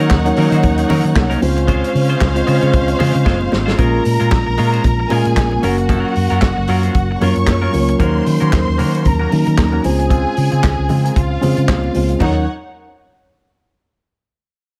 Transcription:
Already playing: D#3 F#3 A#3 C#4 D#4 A#4 C#5 F#5
0.00 F#3 C#4
0.10 D#2, kick, snare, clap, high conga
0.25 F#3 A#3 C#4 D#4 A#4, muted clean electric guitar stroke, closed hi-hat
0.36 D#3 F#3 A#3 C#4 D#4 A#4, open hi-hat
0.52 D#3 F#3 C#4 D#4 C5, closed hi-hat
0.63 D#2, kick, closed hi-hat, low conga
0.78 muted clean electric guitar stroke, closed hi-hat
0.89 D#3 F#3 C#4 D#4 A#4, open hi-hat, muted conga, low conga
1.04 D#3, muted clean electric guitar stroke, closed hi-hat
1.15 C2, muted clean electric guitar stroke, kick, snare, clap, high conga
1.30 F#3 C#4 D#4 A#4, closed hi-hat, high conga
1.41 C#2 G#3 C4 C#4 F4 C5 F5, muted clean electric guitar stroke, open hi-hat, high conga
1.57 muted clean electric guitar stroke, closed hi-hat
1.67 G#3 C#4 F4 C5, kick, closed hi-hat, muted conga
1.84 closed hi-hat
1.94 C#3, muted clean electric guitar stroke, open hi-hat
2.09 G#3 C#4 F4 C5, closed hi-hat
2.21 C#2, kick, snare, clap, high conga
2.34 G#3 C4 C#4 F4 D#5, muted clean electric guitar stroke, closed hi-hat
2.47 C#3 G#3 C4 C#4 F4 C5, open hi-hat
2.62 C#3 G#3 C#4 F4 C#5, closed hi-hat
2.73 C#2, kick, closed hi-hat
2.88 muted clean electric guitar stroke, closed hi-hat
2.99 C#3 G#3 C#4 F4 C5, open hi-hat, muted conga, low conga
3.14 C#3, muted clean electric guitar stroke, closed hi-hat
3.25 F#1 G#3 C#4 F4 C5, kick, snare, high conga
3.39 muted clean electric guitar stroke, high conga
3.51 G#1, muted clean electric guitar stroke, snare, high conga
3.66 G#3 C#4 F4 C5, snare
3.78 A#1 G#3 A#3 C#4 F4 A#4 A#5, kick, closed hi-hat, muted conga
4.05 A#2, open hi-hat
4.20 A#2 G#3 C#4 F4 A#4, closed hi-hat
4.31 A#1, kick, snare, clap, closed hi-hat, high conga
4.46 A#1, muted clean electric guitar stroke
4.58 A#2 G#3 C#4 F4 A#4, open hi-hat
4.73 G#3 C#4 F4 C5, closed hi-hat
4.84 A#1, kick, closed hi-hat, muted conga, low conga
5.00 muted clean electric guitar stroke
5.09 A#2 G#3 A#3 C#4 F4 G#4 A#4 G#5, open hi-hat, muted conga
5.25 A#2, muted clean electric guitar stroke, closed hi-hat
5.36 A#1, muted clean electric guitar stroke, kick, snare, clap, closed hi-hat, high conga
5.51 muted clean electric guitar stroke, high conga
5.62 F#1 F#3 A#3 C#4 F4 F#4 A#4 F#5, open hi-hat, high conga
5.78 muted clean electric guitar stroke, closed hi-hat
5.89 F#3 C#4 F4 A#4, kick, closed hi-hat, muted conga
6.15 F#2, muted clean electric guitar stroke, open hi-hat
6.30 F#2 F#3 C#4 F4 A#4, closed hi-hat
6.42 F#1, kick, snare, clap, closed hi-hat, high conga
6.57 F#1, muted clean electric guitar stroke
6.67 F#2 F#3 C#4 F4 A#4, open hi-hat
6.83 F#3 C#4 F4 C5, closed hi-hat
6.94 F#1, kick, closed hi-hat
7.11 muted clean electric guitar stroke
7.20 F#2 F#3 A#3 C#4 F4 A#4 C#5 C#6, open hi-hat, muted conga, low conga
7.36 F#2, muted clean electric guitar stroke, closed hi-hat
7.47 F#2, muted clean electric guitar stroke, kick, snare, clap, closed hi-hat, high conga
7.62 F#3 C#4 F4 A#4, high conga
7.73 C#2 F#3 A#3 C#4 F4 A#4, open hi-hat, high conga
7.88 muted clean electric guitar stroke, closed hi-hat
7.98 D#2 F#3 A#3 C#4 D#4 F#4 A#4 C5 C6, kick, closed hi-hat, muted conga
8.26 D#3, muted clean electric guitar stroke, open hi-hat
8.40 D#3 A#3 C#4 F#4 A#4, closed hi-hat
8.52 D#2, kick, snare, clap, closed hi-hat, high conga
8.67 D#2, muted clean electric guitar stroke
8.78 D#3 A#3 C#4 F#4 A#4, open hi-hat
8.93 A#3 C#4 F#4 C5, closed hi-hat
9.05 D#2 A#4 A#5, muted clean electric guitar stroke, kick, closed hi-hat, muted conga, low conga
9.19 A#3 C#4 F#4 A#4
9.31 D#3 F#3 A#3 C#4 D#4 A#4, open hi-hat, muted conga
9.46 D#3, muted clean electric guitar stroke, closed hi-hat
9.58 D#2, muted clean electric guitar stroke, kick, snare, clap, closed hi-hat, high conga
9.72 A#3 C#4 F#4 A#4, high conga
9.83 C#2 G#3 C4 C#4 F4 G#4 C5 G#5, muted clean electric guitar stroke, open hi-hat, high conga
9.99 muted clean electric guitar stroke, closed hi-hat
10.10 G#3 C4 F4 G#4, kick, closed hi-hat, muted conga
10.37 C#3, open hi-hat
10.51 C#3 G#3 C4 F4 G#4, closed hi-hat
10.63 C#2, kick, snare, clap, closed hi-hat, high conga
10.78 C#2, muted clean electric guitar stroke
10.89 C#3 G#3 C4 F4 G#4, open hi-hat, low conga
11.04 G#3 C4 F4 A#4, closed hi-hat
11.16 C#2 F4 F5, kick, closed hi-hat, muted conga
11.30 muted clean electric guitar stroke
11.41 C#3 G#3 C4 C#4 F4 G#4 C5, open hi-hat, muted conga, low conga
11.57 C#3, closed hi-hat
11.68 C#2 G#3 C4 F4 G#4, kick, snare, clap, closed hi-hat, high conga
11.83 muted clean electric guitar stroke, high conga
11.94 C#2 G#3 C4 C#4 F4 C5, muted clean electric guitar stroke, open hi-hat, high conga
12.09 G#3 C4 F4 G#4, closed hi-hat
12.20 D#2 F#3 C#4 D#4 A#4 C#5 F#5, kick, floor tom, crash, muted conga

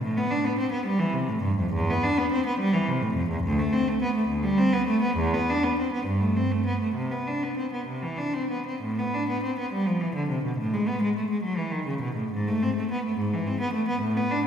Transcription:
0.01 A2
0.17 B3
0.31 D4
0.45 B3
0.59 C4
0.72 B3
0.86 G3
0.98 E3
1.13 C3
1.29 A2
1.43 G2
1.58 F2
1.73 E2
1.90 B3
2.03 D4
2.18 B3
2.32 C4
2.46 B3
2.59 G3
2.73 E3
2.88 C3
3.02 A2
3.14 F2
3.29 E2
3.44 D2
3.59 A3
3.72 C4
3.88 A3
4.02 B3
4.15 A3
4.28 D2
4.43 G3
4.57 C4
4.73 B3
4.87 A3
5.02 B3
5.17 E2
5.34 B3
5.49 D4
5.63 B3
5.79 C4
5.93 B3
6.06 G2
6.20 A3
6.37 C4
6.51 A3
6.66 B3
6.81 A3
6.95 C3
7.11 B3
7.27 D4
7.43 B3
7.57 C4
7.73 B3
7.87 C3
8.02 E3
8.17 D4
8.34 C4
8.50 B3
8.66 C4
8.82 A2
8.99 B3
9.14 D4
9.29 B3
9.43 C4
9.59 B3
9.72 G3
9.86 F3
10.00 E3
10.15 D3
10.29 C3
10.44 B2
10.58 A2
10.73 G#3
10.87 B3
11.02 G#3
11.16 A3
11.30 G#3
11.43 F#3
11.56 E3
11.71 D#3
11.87 C#3
12.02 B2
12.16 A2
12.32 G#2
12.48 A3
12.62 C4
12.76 A3
12.91 B3
13.05 A3
13.18 G#2
13.34 E3
13.47 C4
13.61 B3
13.74 A3
13.88 B3
14.01 A2
14.17 B3
14.31 D4

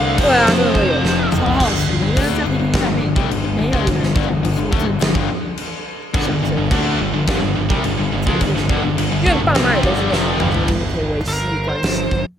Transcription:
Already playing: C2 D3 A3 D4 F5
0.17 F1 F2 C3 F3 C5, kick, crash
0.46 F1, snare, crash
0.75 F1, kick
1.03 F1, snare
1.31 F#1, mid tom
1.46 floor tom
1.60 G1 G2 D3, kick, crash
1.74 G1 G2 D3
1.88 G1 G2 D3
2.02 G1 G2 D3
2.16 D2 D3 A3 D4, kick, crash
2.45 G1 G2 D3
2.59 G1 G2 D3
2.74 G1 G2 D3, kick, snare, crash
2.87 G1 G2 D3
3.01 G1 G2 D3
3.16 C2 C3 G3, kick
3.30 G1 G2 D3, crash
3.44 G1 G2 D3
3.58 G1 G2 D3
3.72 C#2 C#3 G#3, kick
3.87 G1 G2 D3, kick, crash
4.01 G1 G2 D3, snare
4.15 G1 G2 D3, kick
4.29 G1 G2 D3
4.43 G1 G2 D3, crash
4.57 G1 G2 D3
4.71 D2 D3 A3, kick
4.86 G1 G2 D3
5.00 G1 G2 D3, snare, crash
5.14 G1 G2 D3, kick
5.58 crash
6.13 G1 G2 D3, kick, crash
6.28 G1 G2 D3
6.42 G1 G2 D3
6.56 G1 G2 D3
6.71 D2 D3 A3 D4, kick, crash
6.99 G1 G2 D3
7.13 G1 G2 D3
7.27 G1 G2 D3, kick, snare, crash
7.41 G1 G2 D3
7.55 G1 G2 D3
7.69 C2 C3 G3, kick
7.84 G1 G2 D3, crash
7.98 G1 G2 D3
8.12 G1 G2 D3
8.26 C#2 C#3 G#3, kick
8.41 G1 G2 D3, kick, crash
8.55 G1 G2 D3, snare
8.69 G1 G2 D3, kick
8.83 G1 G2 D3
8.97 G1 G2 D3, crash
9.12 G1 G2 D3
9.25 D2 D3 A3, kick
9.40 G1 G2 D3
9.54 C2 C3 G3 C4, snare, crash
9.83 G1 G2 D3 G3, kick
10.11 F1 F2 C3 F3, snare
10.40 G1 G2 D3 G3, mid tom
10.54 floor tom
10.68 G1, kick, crash
10.97 G1
11.26 G1 A#4, open hi-hat
11.69 C5
11.83 G1, snare, open hi-hat
12.11 G1, kick

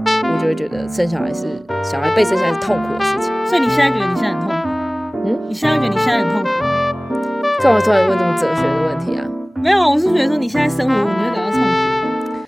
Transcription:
Already playing: A1 A2
0.06 A4
0.22 G3 A3 C4 F4
0.71 D2
1.19 F#3 A#3 C4 D4
1.69 G2 G3 A#4
2.02 A4
2.17 G3 A#3 F4 A#4
2.35 C5
2.51 G4
2.67 D2 F4
3.00 G4
3.16 G3 A#3 F4 A4
3.50 A#4
3.66 C2 A4
4.00 G4
4.15 A#3 C4 D#4 F4
4.48 E4
4.64 F2 D#4
5.13 G3 A3 D4 D#4 F4
5.62 A#1 D3 G4
5.95 A4
6.11 G3 A#3 C4 D4 A#4
6.44 C5
6.60 F1 D5
6.93 F4
7.10 G3 A#3 C4 D4 A#4
7.43 D5
7.58 G2 C5
7.94 A4
8.08 G3 A#3 F4
8.42 E4
8.57 C2 E3
9.06 A#3 C4 D4 E4
9.56 F2
10.05 F3 A3 E4
10.54 C2 E3
10.88 C4
11.04 F3 A3 E4
11.36 A4
11.53 C2 C3
12.02 A#3 C4 D#4

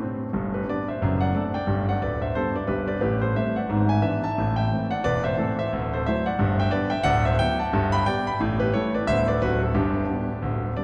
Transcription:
Already playing: G4
0.00 A2 C4
0.33 G1 G2
0.54 G4 B4
0.69 G3 B3 D4 B4 D5
0.88 C5 E5
1.02 F#1 F#2
1.21 D5 F#5
1.34 A3 C4 D4 A4 D5
1.54 D5 G5
1.67 G1 G2
1.89 D5 F#5
2.02 D1 D2 B4 D5
2.22 C5 E5
2.35 G3 B3 D4 A4 C5
2.56 B4 D5
2.67 G1 G2 G4 B4
2.88 B4 D5
3.01 A1 A2 G4 B4
3.21 A4 C5
3.36 G3 A3 C4 C5 E5
3.56 D5 F#5
3.69 G#1 G#2
3.89 E5 G#5
4.02 E3 B3 D4 B4 E5
4.24 E5 A5
4.38 A1 A2
4.56 E5 G5
4.71 E3 A3 C4
4.91 D5 F#5
5.04 E1 E2 B4 D5
5.24 C5 E5
5.37 E3 A3 C4 A4 C5
5.59 C5 E5
5.72 D1 D2
5.93 A4 C5
6.06 F#3 A3 E4 C5 E5
6.26 D5 F#5
6.39 G1 G2
6.60 E5 G5
6.71 G3 B3 D4 B4 D5
6.90 E5 G5
7.03 D1 D2 D5 F#5
7.25 C5 E5
7.39 F#3 B3 E4 E5 G5
7.59 F#5 A5
7.73 G1 G2
7.92 G5 B5
8.06 G3 B3 G4 D5 G5
8.27 G5 B5
8.40 A1 A2
8.60 G4 B4
8.74 G3 A3 E4 A4 C#5
8.95 B4 D5
9.07 D1 D2 G3 B3 D4 C5 E5
9.28 B4 D5
9.42 D1 D2 F#3 C4 D4 F#4 B4
9.62 F#4 A4
9.74 G1 G2 D4 G4
10.09 G3 B3 D4
10.42 D1 D2
10.77 G3 B3 D4 D5

